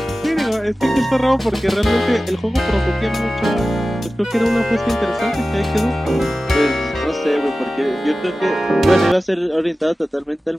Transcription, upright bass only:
0, 0, Header, 1, 2, 480
1, 0, Start_track
1, 0, Tempo, 437956
1, 83, Time_signature, 4, 2, 24, 8
1, 9992, End_track
2, 0, Start_track
2, 0, Title_t, "Upright bass"
2, 0, Program_c, 0, 32
2, 88, Note_on_c, 0, 31, 85
2, 1001, Note_off_c, 0, 31, 0
2, 1042, Note_on_c, 0, 36, 80
2, 1793, Note_off_c, 0, 36, 0
2, 1826, Note_on_c, 0, 42, 62
2, 1984, Note_off_c, 0, 42, 0
2, 2001, Note_on_c, 0, 41, 77
2, 2917, Note_off_c, 0, 41, 0
2, 2953, Note_on_c, 0, 36, 81
2, 3708, Note_off_c, 0, 36, 0
2, 3748, Note_on_c, 0, 41, 63
2, 3905, Note_off_c, 0, 41, 0
2, 3920, Note_on_c, 0, 34, 85
2, 4837, Note_off_c, 0, 34, 0
2, 4879, Note_on_c, 0, 29, 79
2, 5326, Note_off_c, 0, 29, 0
2, 5357, Note_on_c, 0, 38, 80
2, 5806, Note_off_c, 0, 38, 0
2, 5841, Note_on_c, 0, 39, 88
2, 6757, Note_off_c, 0, 39, 0
2, 6806, Note_on_c, 0, 36, 78
2, 7555, Note_off_c, 0, 36, 0
2, 7596, Note_on_c, 0, 37, 61
2, 7750, Note_off_c, 0, 37, 0
2, 9676, Note_on_c, 0, 43, 90
2, 9992, Note_off_c, 0, 43, 0
2, 9992, End_track
0, 0, End_of_file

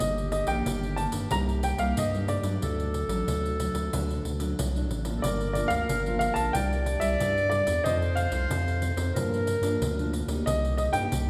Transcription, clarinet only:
0, 0, Header, 1, 2, 480
1, 0, Start_track
1, 0, Key_signature, -2, "minor"
1, 0, Tempo, 653595
1, 11, Time_signature, 4, 2, 24, 8
1, 8294, End_track
2, 0, Start_track
2, 0, Title_t, "Clarinet"
2, 0, Program_c, 0, 71
2, 4, Note_on_c, 0, 67, 109
2, 938, Note_off_c, 0, 67, 0
2, 968, Note_on_c, 0, 67, 100
2, 1936, Note_on_c, 0, 69, 94
2, 1947, Note_off_c, 0, 67, 0
2, 3613, Note_off_c, 0, 69, 0
2, 3793, Note_on_c, 0, 69, 71
2, 3860, Note_on_c, 0, 70, 103
2, 3871, Note_off_c, 0, 69, 0
2, 4818, Note_on_c, 0, 74, 117
2, 4829, Note_off_c, 0, 70, 0
2, 5762, Note_on_c, 0, 72, 115
2, 5773, Note_off_c, 0, 74, 0
2, 6711, Note_off_c, 0, 72, 0
2, 6715, Note_on_c, 0, 70, 104
2, 7455, Note_off_c, 0, 70, 0
2, 7684, Note_on_c, 0, 67, 103
2, 8294, Note_off_c, 0, 67, 0
2, 8294, End_track
0, 0, End_of_file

